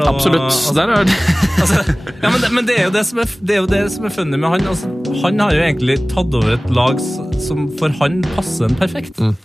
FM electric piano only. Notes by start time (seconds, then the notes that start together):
Already playing: E3 G3 B3 D4 F#4
3.67 G3 A3 B3 D4 F#4
5.04 D3 A3 B3 C#4 F#4
6.85 E3 G3 B3 D4 F#4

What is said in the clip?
Og, Absolutt. Altså, Der er det. altså, ja, men, det, men det er jo det som er, det er, jo det som er funny med han. Altså, han har jo egentlig tatt over et lag som for han passer en perfekt.